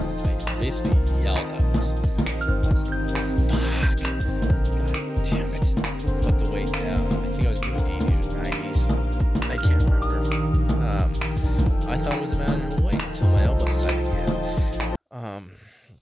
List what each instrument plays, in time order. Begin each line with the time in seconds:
Already playing: 808-style bass D#1, tine electric piano F3 D#4 A4 C5, ambient pad F4 C5 D#5 G5 A5
0.18 shaker
0.24 808-style bass A1, kick, cabasa
0.40 shaker
0.47 finger snap
0.62 kick, shaker
0.67 tine electric piano F3 D#4, cabasa
0.72 tine electric piano C5
0.85 tine electric piano D#3, low bongo, shaker
0.91 808-style bass C2, ambient pad C4, tine electric piano C4, kick
0.96 tine electric piano A#4
1.07 ambient pad G4, shaker
1.14 cabasa
1.29 ambient pad A#4, shaker
1.36 finger snap
1.59 808-style bass A#1, cabasa
1.74 low bongo, shaker
1.96 shaker
2.04 kick, cabasa
2.18 low bongo, shaker
2.26 finger snap
2.41 synth bell F6, shaker
2.47 808-style bass G1, tine electric piano D#3 C4 C5, synth bell F6, cabasa
2.63 808-style bass G1, tine electric piano D#3, shaker
2.70 tine electric piano C4, kick
2.75 tine electric piano A#4
2.85 shaker
2.92 synth bell G6, cabasa
3.08 shaker
3.15 finger snap
3.38 808-style bass A#1, cabasa
3.53 low bongo, shaker
3.75 shaker
3.83 synth bell G6, kick, cabasa
3.97 shaker
4.05 finger snap
4.20 kick, shaker
4.25 808-style bass G1, tine electric piano D#3 C4, cabasa
4.29 tine electric piano C5
4.42 808-style bass A#1, tine electric piano D3, low bongo, shaker
4.48 808-style bass A#1, ambient pad A#3, tine electric piano C4, kick
4.53 tine electric piano A#4
4.65 ambient pad C5, shaker
4.72 cabasa
4.87 shaker
4.94 finger snap
5.16 808-style bass F1, cabasa
5.29 ambient pad F5, low bongo, shaker
5.54 shaker
5.62 kick, cabasa
5.77 low bongo, shaker
5.84 finger snap
5.99 shaker
6.04 808-style bass F1, tine electric piano D3 C4 C5, cabasa
6.22 808-style bass F1, tine electric piano D3, shaker
6.28 tine electric piano C4, kick
6.32 tine electric piano A#4
6.44 shaker
6.52 cabasa
6.67 shaker
6.74 finger snap
6.96 808-style bass F1, cabasa
7.11 low bongo, shaker
7.34 shaker
7.41 kick, cabasa
7.55 shaker
7.63 808-style bass A#1, finger snap
7.75 tine electric piano D3 C4, kick, shaker
7.79 tine electric piano A#4
7.85 808-style bass D2, cabasa
8.00 tine electric piano D#3, low bongo, shaker
8.07 808-style bass D#1, ambient pad D#3, tine electric piano D4 G4, kick
8.22 shaker
8.30 cabasa
8.45 shaker
8.52 finger snap
8.75 808-style bass A#1, cabasa
8.89 low bongo, shaker
9.12 shaker
9.20 kick, cabasa
9.35 low bongo, shaker
9.42 finger snap
9.58 synth bell F6, shaker
9.63 808-style bass D#2, tine electric piano D#3 D4 A#4, synth bell F6, cabasa
9.70 ambient pad G5
9.80 808-style bass A#1, tine electric piano D#3, shaker
9.87 tine electric piano D4 G4, kick
10.02 synth bell D#6, shaker
10.09 cabasa
10.25 shaker
10.32 finger snap
10.54 808-style bass A#1, cabasa
10.69 low bongo, shaker
10.92 shaker
10.99 kick, cabasa
11.14 shaker
11.21 finger snap
11.36 kick, shaker
11.42 808-style bass A#1, tine electric piano D#3 D4 A#4, cabasa
11.58 808-style bass A#1, low bongo, shaker
11.62 808-style bass F1, tine electric piano F3
11.66 tine electric piano D#4, ambient pad F4, kick
11.70 tine electric piano A4
11.79 ambient pad C5 D#5, shaker
11.89 cabasa
12.04 ambient pad A5, shaker
12.11 finger snap
12.32 808-style bass D#1, cabasa
12.48 low bongo, shaker
12.70 shaker
12.77 kick, cabasa
12.92 low bongo, shaker
12.99 finger snap
13.14 shaker
13.21 808-style bass F2, tine electric piano F3 D#4, cabasa
13.25 tine electric piano C5
13.37 808-style bass C2, shaker
13.41 tine electric piano F3
13.45 tine electric piano D#4, kick
13.49 tine electric piano A4
13.59 shaker
13.67 finger snap, cabasa
13.82 shaker
13.89 finger snap
14.05 cabasa, shaker
14.12 808-style bass D#1, cabasa
14.27 low bongo, shaker
14.50 shaker
14.57 808-style bass A1, kick, cabasa
14.72 shaker
14.80 finger snap
14.93 tine electric piano F3